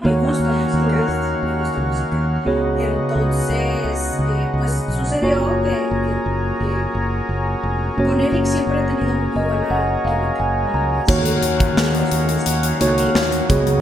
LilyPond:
<<
  \new Staff \with { instrumentName = "Tine electric piano" } { \time 4/4 \key dis \minor \tempo 4 = 87 << { dis4. r2 cis8~ | cis4 r2. | r1 | r4. dis''8 fis''8 eis''8 gis''8 ais''8 |
dis4. r2 cis8 | } \\ { <ais dis' fis' cis''>2.~ <ais dis' fis' cis''>8 <b fis' gis' cis''>8~ | <b fis' gis' cis''>2.~ <b fis' gis' cis''>8 <ais eis' fis' cis''>8~ | <ais eis' fis' cis''>2.~ <ais eis' fis' cis''>8 <ais cis' fis' cis''>8~ | <ais cis' fis' cis''>2.~ <ais cis' fis' cis''>8 r8 |
<ais dis' fis' cis''>4. r4 <ais dis' fis' cis''>4 <b fis' gis' cis''>8 | } >> }
  \new Staff \with { instrumentName = "Accordion" } { \time 4/4 \key dis \minor fis'1~ | fis'2.~ fis'8 ais'8~ | ais'1~ | ais'1 |
fis'1 | }
  \new Staff \with { instrumentName = "Accordion" } { \time 4/4 \key dis \minor <dis ais cis' eis''>2.~ <dis ais cis' eis''>8 <cis gis b dis'>8~ | <cis gis b dis'>2.~ <cis gis b dis'>8 <fis cis' gis'>8~ | <fis cis' gis'>1~ | <fis cis' gis'>1 |
<dis ais cis' eis''>2.~ <dis ais cis' eis''>8 <cis gis b dis'>8 | }
  \new Staff \with { instrumentName = "Fingered electric bass" } { \clef bass \time 4/4 \key dis \minor dis,8 dis,8 dis,8 dis,8 dis,8 cis,8 dis,8 cis,8~ | cis,8 cis,8 cis,8 cis,8 cis,8 cis,8 b,,8 fis,,8~ | fis,,8 fis,,8 fis,,8 fis,,8 fis,,8 fis,,8 eis,,8 eis,,8 | fis,,8 fis,,8 fis,,8 fis,,8 fis,,8 eis,,8 fis,,8 cis,8 |
dis,8 dis,8 dis,8 dis,8 dis,8 cis,8 dis,8 cis,8 | }
  \new DrumStaff \with { instrumentName = "Drums" } \drummode { \time 4/4 r4 r4 r4 r4 | r4 r4 r4 r4 | r4 r4 r4 r4 | r4 r4 r4 r4 |
<cymc bd>16 hh16 hh16 <hh bd>16 sn16 hh16 hh16 hh16 hh16 hh16 hh16 hh16 sn16 hh16 <hh bd>16 hh16 | }
>>